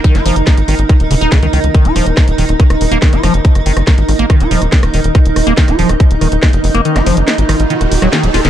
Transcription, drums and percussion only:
0.04 kick loud
0.04 closed hi-hat medium
0.15 snare soft
0.15 closed hi-hat medium
0.26 open hi-hat loud
0.36 closed hi-hat medium
0.47 kick loud
0.47 snare loud
0.47 closed hi-hat medium
0.57 closed hi-hat medium
0.68 open hi-hat loud
0.79 closed hi-hat medium
0.89 kick loud
0.89 closed hi-hat medium
1.00 closed hi-hat medium
1.11 open hi-hat loud
1.21 closed hi-hat medium
1.32 kick loud
1.32 snare loud
1.32 closed hi-hat medium
1.43 closed hi-hat medium
1.53 open hi-hat medium
1.64 closed hi-hat medium
1.74 kick loud
1.74 closed hi-hat medium
1.85 closed hi-hat medium
1.96 cross-stick soft
1.96 open hi-hat loud
2.06 closed hi-hat medium
2.17 kick loud
2.17 cross-stick medium
2.17 snare loud
2.17 closed hi-hat medium
2.28 closed hi-hat medium
2.38 open hi-hat medium
2.49 cross-stick soft
2.49 closed hi-hat medium
2.60 kick loud
2.60 closed hi-hat medium
2.70 cross-stick medium
2.70 closed hi-hat medium
2.81 open hi-hat loud
2.92 closed hi-hat medium
3.02 kick loud
3.02 cross-stick soft
3.02 snare loud
3.02 closed hi-hat medium
3.13 closed hi-hat medium
3.23 cross-stick medium
3.23 open hi-hat medium
3.34 closed hi-hat medium
3.45 kick loud
3.45 closed hi-hat medium
3.55 cross-stick soft
3.55 closed hi-hat medium
3.66 open hi-hat loud
3.77 cross-stick medium
3.77 closed hi-hat medium
3.87 kick loud
3.87 snare loud
3.87 closed hi-hat medium
3.98 closed hi-hat medium
4.09 cross-stick soft
4.09 open hi-hat medium
4.19 closed hi-hat medium
4.30 kick loud
4.30 cross-stick medium
4.30 closed hi-hat medium
4.40 closed hi-hat medium
4.51 open hi-hat loud
4.62 cross-stick soft
4.62 closed hi-hat medium
4.72 kick loud
4.72 snare loud
4.72 closed hi-hat medium
4.83 cross-stick medium
4.83 closed hi-hat medium
4.94 open hi-hat medium
5.04 closed hi-hat medium
5.15 kick loud
5.15 cross-stick soft
5.15 closed hi-hat medium
5.26 closed hi-hat medium
5.36 cross-stick medium
5.36 open hi-hat loud
5.47 closed hi-hat medium
5.57 kick loud
5.57 snare loud
5.57 closed hi-hat medium
5.68 cross-stick soft
5.68 closed hi-hat medium
5.79 open hi-hat medium
5.89 cross-stick medium
5.89 closed hi-hat medium
6.00 kick loud
6.00 closed hi-hat medium
6.11 closed hi-hat medium
6.21 cross-stick soft
6.21 open hi-hat loud
6.32 closed hi-hat medium
6.43 kick loud
6.43 cross-stick medium
6.43 snare loud
6.43 closed hi-hat medium
6.53 closed hi-hat medium
6.64 open hi-hat medium
6.75 cross-stick soft
6.75 closed hi-hat medium
6.85 closed hi-hat medium
6.96 cross-stick medium
6.96 snare soft
6.96 closed hi-hat medium
7.06 open hi-hat loud
7.17 closed hi-hat medium
7.28 cross-stick soft
7.28 snare loud
7.28 closed hi-hat medium
7.38 closed hi-hat medium
7.49 cross-stick medium
7.49 open hi-hat medium
7.60 closed hi-hat medium
7.70 closed hi-hat medium
7.81 cross-stick soft
7.81 closed hi-hat medium
7.92 open hi-hat loud
8.02 cross-stick medium
8.02 closed hi-hat medium
8.13 snare loud
8.13 closed hi-hat medium
8.23 closed hi-hat medium
8.34 snare medium
8.34 open hi-hat medium
8.45 snare medium
8.45 closed hi-hat medium

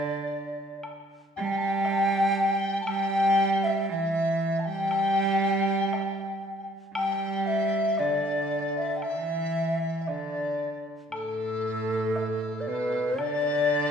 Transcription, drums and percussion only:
0.83 high woodblock soft
1.85 high woodblock soft
1.85 low woodblock soft
2.87 high woodblock medium
4.91 high woodblock soft
5.93 high woodblock soft
5.93 low woodblock soft
6.95 high woodblock medium
7.97 low woodblock soft
9.02 high woodblock soft
10.07 low woodblock soft
11.12 high woodblock medium
12.16 low woodblock soft
13.18 high woodblock soft

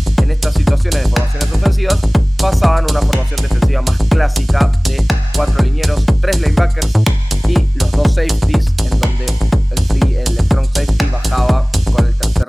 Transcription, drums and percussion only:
0.06 shaker soft
0.18 kick loud
0.18 shaker soft
0.43 closed hi-hat loud
0.43 ride medium
0.43 shaker medium
0.55 mid tom medium
0.55 shaker soft
0.67 kick loud
0.67 shaker soft
0.80 mid tom medium
0.80 shaker soft
0.92 closed hi-hat loud
0.92 ride medium
0.92 shaker medium
1.05 shaker soft
1.16 finger snap loud
1.16 kick loud
1.16 shaker soft
1.41 closed hi-hat loud
1.41 ride medium
1.41 shaker medium
1.54 shaker soft
1.66 kick loud
1.66 shaker soft
1.90 closed hi-hat loud
1.90 mid tom medium
1.90 ride medium
1.90 shaker medium
2.03 shaker soft
2.15 kick loud
2.15 shaker soft
2.39 closed hi-hat loud
2.39 ride medium
2.39 shaker medium
2.52 mid tom medium
2.52 shaker soft
2.64 kick loud
2.64 shaker soft
2.77 shaker soft
2.88 closed hi-hat loud
2.88 ride medium
2.88 shaker medium
3.01 shaker soft
3.13 finger snap loud
3.13 kick loud
3.13 shaker soft
3.38 closed hi-hat loud
3.38 ride medium
3.38 shaker medium
3.50 shaker soft
3.62 kick loud
3.62 shaker soft
3.87 closed hi-hat loud
3.87 mid tom medium
3.87 ride medium
3.87 shaker medium
4.00 shaker soft
4.11 kick loud
4.11 shaker soft
4.36 closed hi-hat loud
4.36 ride medium
4.36 shaker medium
4.49 mid tom medium
4.49 shaker soft
4.61 kick loud
4.61 shaker soft
4.73 mid tom medium
4.73 shaker soft
4.85 closed hi-hat loud
4.85 ride medium
4.85 shaker medium
4.98 shaker soft
5.10 finger snap loud
5.10 kick loud
5.10 shaker soft
5.34 closed hi-hat loud
5.34 ride medium
5.34 shaker medium
5.47 shaker soft
5.59 kick loud
5.59 shaker soft
5.84 closed hi-hat loud
5.84 mid tom medium
5.84 ride medium
5.84 shaker medium
5.96 shaker soft
6.08 kick loud
6.08 shaker soft
6.33 closed hi-hat loud
6.33 ride medium
6.33 shaker medium
6.45 mid tom medium
6.45 shaker soft
6.57 kick loud
6.57 shaker soft
6.70 shaker soft
6.82 closed hi-hat loud
6.82 ride medium
6.82 shaker medium
6.95 shaker soft
7.06 finger snap loud
7.06 kick loud
7.06 shaker soft
7.31 closed hi-hat loud
7.31 ride medium
7.31 shaker medium
7.44 shaker soft
7.56 kick loud
7.56 shaker soft
7.80 closed hi-hat loud
7.80 mid tom medium
7.80 ride medium
7.80 shaker medium
7.93 shaker soft
8.05 kick loud
8.05 shaker soft
8.29 closed hi-hat loud
8.29 ride medium
8.29 shaker medium
8.42 mid tom medium
8.42 shaker soft
8.54 kick loud
8.54 shaker soft
8.67 mid tom medium
8.67 shaker soft
8.79 closed hi-hat loud
8.79 ride medium
8.79 shaker medium
8.91 shaker soft
9.03 finger snap loud
9.03 kick loud
9.03 shaker soft
9.28 closed hi-hat loud
9.28 ride medium
9.28 shaker medium
9.40 shaker soft
9.52 kick loud
9.52 shaker soft
9.77 closed hi-hat loud
9.77 mid tom medium
9.77 ride medium
9.77 shaker medium
9.90 shaker soft
10.02 kick loud
10.02 shaker soft
10.26 closed hi-hat loud
10.26 ride medium
10.26 shaker medium
10.39 mid tom medium
10.39 shaker soft
10.51 kick loud
10.51 shaker soft
10.64 shaker soft
10.75 closed hi-hat loud
10.75 ride medium
10.75 shaker medium
10.88 shaker soft
11.00 finger snap loud
11.00 kick loud
11.00 shaker soft
11.25 closed hi-hat loud
11.25 ride medium
11.25 shaker medium
11.37 shaker soft
11.49 kick loud
11.49 shaker soft
11.74 closed hi-hat loud
11.74 mid tom medium
11.74 ride medium
11.74 shaker medium
11.87 shaker soft
11.98 kick loud
11.98 shaker soft
12.23 closed hi-hat loud
12.23 ride medium
12.23 shaker medium
12.36 mid tom medium
12.36 shaker soft

